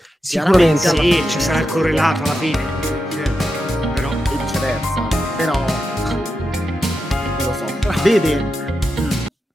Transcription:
0.54 G#1 G#2 A#2 G#3 C4 D#4 G#4 A#4 D#5, kick, closed hi-hat, tambourine
0.69 muted clean electric guitar stroke
0.83 C4, closed hi-hat, tambourine
0.97 C2, kick
1.11 G#3 C4 G#4 A#4 D#5, snare, closed hi-hat, tambourine
1.26 muted clean electric guitar stroke
1.39 A#1 C4 D#4 A#4, closed hi-hat, tambourine
1.54 A#3
1.69 muted clean electric guitar stroke, closed hi-hat, tambourine
1.83 G#1
1.97 G#2 C4, closed hi-hat, tambourine
2.11 C4
2.25 G#2 A#3, snare, closed hi-hat, tambourine
2.40 muted clean electric guitar stroke
2.54 G1 G2 C#3 G3 C#4 D#4 G4 A#4 D#5, kick, closed hi-hat, tambourine
2.68 F1 C#4
2.83 G1 D#4 G4 A#4, closed hi-hat, tambourine
2.97 muted clean electric guitar stroke
3.11 D#4, closed hi-hat, tambourine
3.26 G1, kick
3.39 C#4 G4 A#4 D#5, snare, closed hi-hat, tambourine
3.55 C#4, closed hi-hat
3.69 A#1 D#4 G4 A#4, muted clean electric guitar stroke, closed hi-hat, tambourine
3.83 A#3
3.97 A#1, kick, closed hi-hat
4.12 A#3
4.26 G1 A#5, muted clean electric guitar stroke, kick, closed hi-hat, tambourine
4.40 C#4 G5
4.54 G1 D#5 C#6, snare, closed hi-hat, tambourine
4.69 C4
4.83 G1 C6, muted clean electric guitar stroke, closed hi-hat, tambourine
4.97 A#3 A#5
5.11 F1 D#3 F3 G#3 C4 D#4 F4 G#4 D#5, kick, closed hi-hat, tambourine
5.26 muted clean electric guitar stroke
5.39 C4, closed hi-hat, tambourine
5.54 A#1, kick
5.68 G#3 C4 F4 G#4 D#5, snare, closed hi-hat, tambourine
5.83 muted clean electric guitar stroke, closed hi-hat
5.97 G#1 D#4 F4 G#4, closed hi-hat, tambourine
6.11 A#3
6.26 muted clean electric guitar stroke, closed hi-hat
6.39 F1
6.53 F2 C4, closed hi-hat, tambourine
6.68 C4
6.82 F2 A#3, snare, closed hi-hat, tambourine
6.97 muted clean electric guitar stroke
7.11 F1 C#3 G#3 C#4 F4 G#4 F5, kick, closed hi-hat, tambourine
7.26 G1 C4
7.39 F1 C#4 F4 G#4, closed hi-hat, tambourine
7.55 muted clean electric guitar stroke
7.68 C4, closed hi-hat, tambourine
7.83 F1, kick
7.96 C#4 F4 G#4 F5, snare, closed hi-hat, tambourine
8.11 A#3, closed hi-hat
8.25 G#1 C#4 F4 G#4, muted clean electric guitar stroke, closed hi-hat, tambourine
8.40 G#3
8.54 closed hi-hat
8.68 F2 C4
8.82 C#2, muted clean electric guitar stroke, kick, closed hi-hat, tambourine
8.97 C#2 A#3, closed hi-hat
9.11 A#1, snare, closed hi-hat, tambourine

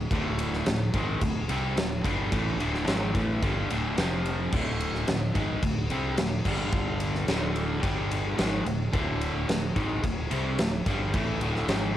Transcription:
0.11 D1 D2 A2 D3, kick, ride
0.39 ride
0.53 snare
0.66 D1 D2 A2, snare, ride
0.94 G#1 G#2 D#3 G#3, kick, ride
1.21 D1 D2 A2, kick, ride
1.49 C2 C3 G3 C4, ride
1.77 D1 D2 A2, snare, ride
2.04 G1 G2 D3 G3, kick, ride
2.31 A1 A2 E3 A3, kick, ride
2.59 D1 D2 A2 D3, ride
2.74 snare
2.86 G#1 G#2 D#3 G#3, snare, ride
3.14 A1 A2 E3 A3, kick, ride
3.42 G1 G2 D3 G3, kick, ride
3.70 D1 D2 A2 D3, ride
3.97 F1 F2 C3 F3, snare, ride
4.26 ride
4.52 D1 D2 A2 D3, kick, crash
4.80 ride
4.94 snare
5.08 D1 D2 A2, snare, ride
5.34 G#1 G#2 D#3 G#3, kick, ride
5.62 D1 D2 A2, kick, ride
5.90 C2 C3 G3 C4, ride
6.17 D1 D2 A2, snare, ride
6.45 G1 G2 D3 G3, kick, crash
6.73 kick
7.00 ride
7.14 snare
7.28 D1 D2 A2 D3, snare, ride
7.56 ride
7.82 G1 G2 D3 G3, kick, ride
8.12 ride
8.37 G#1 G#2 D#3 G#3, snare, ride
8.65 D1 D2 A2, ride
8.93 D1 D2 A2 D3, kick, ride
9.21 ride
9.48 D1 D2 A2, snare, ride
9.75 G#1 G#2 D#3 G#3, kick, ride
10.03 D1 D2 A2, kick, ride
10.31 C2 C3 G3 C4, ride
10.59 D1 D2 A2, snare, ride
10.86 G1 G2 D3 G3, kick, ride
11.13 A1 A2 E3 A3, kick, ride
11.41 D1 D2 A2 D3, ride
11.56 snare
11.68 G#1 G#2 D#3 G#3, snare, ride

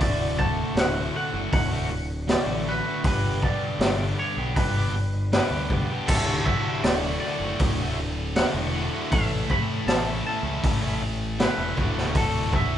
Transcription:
Already playing: D1
0.00 D2 A2 D3 A3 F#4 D5, kick, open hi-hat
0.38 A2 D3 A3 F#4 A5, kick
0.75 D1 D2 A2 D3, snare, open hi-hat
0.79 A3 F#4 F#5
0.96 D3 A3 F#4
1.15 A2 D3 A3 F#4 F#5
1.33 F#1 D3 A3 F#4
1.52 D1 F#5, kick, open hi-hat
1.71 D3 A3 F#4
1.91 muted distorted electric guitar stroke
2.28 D2 A2 D3 A3 F#4 D5, snare, open hi-hat
2.46 A1 D3 A3 F#4
2.66 A2 D3 A3 F#4 B4
2.85 D3 A3 F#4
3.03 G1 G2 D3 G3 B3 D4 G4, kick, open hi-hat
3.07 B4
3.42 G3 B3 D4 G4 D5, kick
3.79 G1 G2 D3 G3 B3, snare, open hi-hat
3.83 D4 G4
4.00 G3 B3 D4 G4
4.19 G3 B3 D4 G4 C#5
4.37 B1 G3 B3 D4 G4
4.56 G1 B4, kick, open hi-hat
4.77 G3 B3 D4 G4
4.95 muted distorted electric guitar stroke
5.32 G2 D3 G3 B3 D4 G4 B4, snare, open hi-hat
5.51 D2 B3 D4 G4
5.55 G3
5.70 G3 B3 D4 G4, kick
5.90 G3 B3 D4 G4
6.08 D1 D2 A2 D3 A3 F#4 A4, kick, crash
6.45 A2 D3 E5, kick
6.50 A3 F#4
6.84 D1 D2 A2 D3 A3 D5, snare, open hi-hat
6.88 F#4
7.05 D3 A3 F#4
7.20 A2 D5
7.26 D3 A3 F#4
7.40 F#1 F#4
7.45 D3 A3
7.59 D1, kick, open hi-hat
7.81 D3 A3 F#4
8.00 muted distorted electric guitar stroke
8.36 D2 A2 D3 A3 F#4 F#5, snare, open hi-hat
8.54 E1 D3 A3 F#4
8.75 D2 A2 D3 A3 F#4
8.94 D3 A3 F#4
9.12 A1 A2 E3 A3 C#4 E4 A4 E5, kick, open hi-hat
9.50 A3 C#4 E4 A4 B5, kick
9.87 A1 A2 E3 A3 C#4 A5, snare, open hi-hat
9.91 E4 A4
10.07 A3 C#4 E4 A4
10.26 A3 C#4 E4 A4 A5
10.43 C#2 A3 C#4 E4 A4
10.64 A1, kick, open hi-hat
10.81 A3 C#4 E4 A4
11.02 muted distorted electric guitar stroke
11.39 A2 E3 A3 C#4 E4 A4 B4, snare, open hi-hat
11.57 E1 A3 C#4 E4 A4
11.77 D1 D2 A2 D3 A3 F#4, kick
11.96 D3 A3 F#4, snare
12.15 D2 A2 D3 A3 F#4 A4, kick, open hi-hat
12.52 A2 D3 A3 F#4 E5, kick

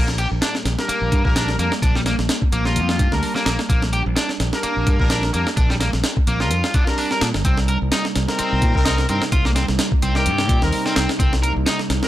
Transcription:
Already playing: A#1 G3 A#3 D4
0.08 snare
0.18 G4, closed hi-hat
0.32 A#1
0.42 D4, snare, closed hi-hat
0.55 snare
0.65 A#1, snare, closed hi-hat
0.78 D4 G4 A#4, snare
0.89 A#3, muted fingered electric bass stroke, closed hi-hat
1.02 A#1
1.12 G2, kick, closed hi-hat
1.25 A#1 D4 G4 A#4, kick
1.36 D4, snare, closed hi-hat
1.49 snare
1.59 F2 A#3 D4 G4 A#4, closed hi-hat
1.72 snare
1.82 A#1 D4, kick, closed hi-hat
1.95 G3, snare
2.06 A#3, snare, closed hi-hat
2.19 A#1, snare
2.29 snare, closed hi-hat
2.42 kick
2.52 A#1 A#3, closed hi-hat
2.65 D4 F4 G4 A#4, snare
2.76 F2, closed hi-hat
2.89 snare
2.99 G2, kick, closed hi-hat
3.12 D2 D4 G4 A#4, snare
3.23 open hi-hat
3.35 A#3 D4 G4 A#4, snare
3.46 A#1 A#3, snare, closed hi-hat
3.59 snare
3.69 A#1 A#3 C4, kick, closed hi-hat
3.82 snare
3.93 G4, closed hi-hat
4.06 A#1
4.16 D4, snare, closed hi-hat
4.29 snare
4.40 A#1, snare, closed hi-hat
4.53 D4 G4 A#4, snare
4.63 A#3, muted fingered electric bass stroke, closed hi-hat
4.77 A#1
4.87 G2, kick, closed hi-hat
5.00 A#1 D4 G4 A#4, kick
5.10 D4, snare, closed hi-hat
5.23 snare
5.33 F2 A#3 D4 G4 A#4, closed hi-hat
5.47 snare
5.57 A#1 D4, kick, closed hi-hat
5.70 G3, snare
5.80 A#3, snare, closed hi-hat
5.93 A#1, snare
6.04 snare, closed hi-hat
6.17 kick
6.27 A#1 A#3, closed hi-hat
6.40 D4 F4 G4 A#4, snare
6.51 F2, closed hi-hat
6.64 snare
6.74 D4, kick, closed hi-hat
6.87 D4 G4 A#4, snare
6.98 D4, open hi-hat
7.11 D4 G4 A#4, snare
7.21 A#2 D4, snare, closed hi-hat
7.34 G1, snare
7.45 C2 C3 A#3 C4 D#4, kick, closed hi-hat
7.57 snare
7.68 A#4, closed hi-hat
7.82 C2
7.92 D#4, snare, closed hi-hat
8.05 snare
8.15 C2, snare, closed hi-hat
8.28 C4 D#4 A#4, snare
8.39 C4, muted fingered electric bass stroke, closed hi-hat
8.53 C2
8.62 A#2, kick, closed hi-hat
8.75 C2 C4 D#4 A#4, kick
8.86 D#4, snare, closed hi-hat
8.98 snare
9.09 G2 C4 D#4 A#4, closed hi-hat
9.22 snare
9.32 C2 F4, kick, closed hi-hat
9.45 A#3, snare
9.56 C4, snare, closed hi-hat
9.68 C2, snare
9.79 snare, closed hi-hat
9.92 kick
10.02 C2 C4, closed hi-hat
10.15 C4 D#4 G4 A#4, snare
10.26 G2, closed hi-hat
10.38 snare
10.49 A#2, kick, closed hi-hat
10.62 D#2 C4 D#4 A#4, snare
10.72 open hi-hat
10.86 C4 D#4 A#4, snare
10.96 C2 C4, snare, closed hi-hat
11.09 snare
11.19 C2 C4, kick, closed hi-hat, riser
11.33 snare
11.43 A#4, closed hi-hat
11.56 C2
11.66 D#4, snare, closed hi-hat
11.79 snare
11.90 C2, snare, closed hi-hat
12.03 C4 D#4 A#4, snare

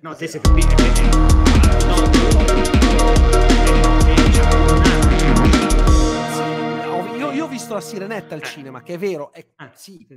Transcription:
0.45 D#1 D#4, kick, closed hi-hat
0.62 closed hi-hat, cabasa
0.70 A#4, closed hi-hat
0.79 F#4, snare, closed hi-hat
0.91 F5
0.96 D#1, closed hi-hat, cabasa
1.04 snare
1.13 D#4, closed hi-hat
1.30 D#4, kick, closed hi-hat, cabasa
1.47 snare, closed hi-hat
1.55 kick, snare, closed hi-hat
1.63 F#4, kick, snare, closed hi-hat, cabasa
1.72 closed hi-hat
1.80 closed hi-hat
1.97 D#4, closed hi-hat, cabasa
2.06 kick, closed hi-hat
2.14 D#4, snare, closed hi-hat
2.31 D#1, kick, closed hi-hat, cabasa
2.40 snare
2.48 F#4, closed hi-hat
2.57 snare
2.65 closed hi-hat, cabasa
2.74 kick, snare
2.82 F1 D#4, snare, closed hi-hat
2.91 snare, closed hi-hat
2.99 D#1 D#4, closed hi-hat, cabasa
3.08 closed hi-hat
3.16 D#1 D#3 A#3 A#4, kick, closed hi-hat
3.33 F#4, closed hi-hat, cabasa
3.41 closed hi-hat
3.50 snare, closed hi-hat
3.67 D#1 D#4, closed hi-hat, cabasa
3.75 snare
3.84 D#4, closed hi-hat
4.01 kick, closed hi-hat, cabasa
4.18 F#4, snare, closed hi-hat
4.26 kick, snare, closed hi-hat
4.35 kick, snare, closed hi-hat, cabasa
4.43 closed hi-hat
4.52 D#4, closed hi-hat
4.69 D#4, closed hi-hat, cabasa
4.77 kick, closed hi-hat
4.86 snare, closed hi-hat
4.94 cabasa
5.02 D#1 F#4, kick, closed hi-hat, cabasa
5.11 snare
5.19 closed hi-hat
5.28 snare
5.36 D#4, closed hi-hat, cabasa
5.45 kick, snare
5.53 F#4, snare, closed hi-hat
5.62 snare, closed hi-hat, cabasa
5.70 D#1, closed hi-hat, cabasa
5.79 closed hi-hat
5.87 D#1 D#4, kick, crash
5.92 A#4
5.97 F5

